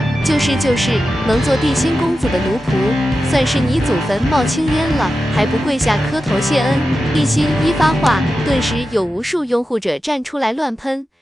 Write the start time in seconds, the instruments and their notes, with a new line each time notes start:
Already playing: picked electric bass D1
0.00 distorted electric guitar D2 A2, lead electric guitar A5
0.15 picked electric bass G1, lead electric guitar D6
0.21 distorted electric guitar G2 D3 G3, high tom
0.31 lead electric guitar C6
0.42 picked electric bass G1, distorted electric guitar G2 D3 G3, mid tom
0.47 lead electric guitar G5
0.55 mid tom
0.63 lead electric guitar C6, mid tom
0.76 lead electric guitar A5, mid tom
0.87 picked electric bass F1, distorted electric guitar F2 C3 F3, mid tom
0.94 lead electric guitar F5
0.99 floor tom
1.07 distorted electric guitar A2 E3 A3, lead electric guitar D5, floor tom
1.11 picked electric bass A1
1.22 floor tom
1.32 picked electric bass D1, distorted electric guitar D2 A2 D3, kick, crash
1.77 picked electric bass F1, distorted electric guitar F2 C3 F3, snare, open hi-hat
2.02 muted distorted electric guitar stroke
2.23 picked electric bass D1, distorted electric guitar D2 A2 D3, kick, open hi-hat
2.45 muted picked electric bass stroke, muted distorted electric guitar stroke
2.67 picked electric bass C2, distorted electric guitar C3 G3 C4, snare, open hi-hat
3.12 picked electric bass F1, distorted electric guitar F2 C3 F3, kick, open hi-hat
3.35 picked electric bass D1, distorted electric guitar D2 A2 D3, kick
3.56 picked electric bass D1, distorted electric guitar D2 A2, snare, open hi-hat
3.79 picked electric bass G1, distorted electric guitar G2 D3 G3, kick
4.00 muted picked electric bass stroke, muted distorted electric guitar stroke, open hi-hat
4.23 picked electric bass F1, distorted electric guitar F2 C3 F3, kick
4.45 snare, open hi-hat
4.67 picked electric bass D1, distorted electric guitar D2 A2 D3, kick
4.90 picked electric bass D1, distorted electric guitar D2 A2 D3, kick, open hi-hat
5.35 picked electric bass F1, distorted electric guitar F2 C3 F3, snare, open hi-hat
5.59 muted distorted electric guitar stroke
5.81 picked electric bass D1, distorted electric guitar D2 A2 D3, kick, open hi-hat
6.05 muted picked electric bass stroke, muted distorted electric guitar stroke
6.26 picked electric bass C2, distorted electric guitar C3 G3 C4, snare, open hi-hat
6.70 picked electric bass F1, distorted electric guitar F2 C3 F3, snare
6.92 picked electric bass D1, distorted electric guitar D2 A2 D3, snare
7.04 snare
7.14 picked electric bass D1, distorted electric guitar D2 A2, snare
7.37 picked electric bass G1, distorted electric guitar G2 D3 G3, snare
7.49 snare
7.59 picked electric bass G1, distorted electric guitar G2 D3 G3, snare
7.82 snare
7.93 snare
8.04 picked electric bass F1, distorted electric guitar F2 C3, snare
8.08 distorted electric guitar F3
8.26 picked electric bass A1, distorted electric guitar A2 E3, snare
8.31 distorted electric guitar A3
8.38 snare
8.50 picked electric bass D1, distorted electric guitar D2 A2 D3, kick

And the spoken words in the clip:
就是就是，能做地心公子的奴仆，算是你祖坟冒青烟了，还不跪下磕头谢恩？地心一发话，顿时有无数拥护者站出来乱喷。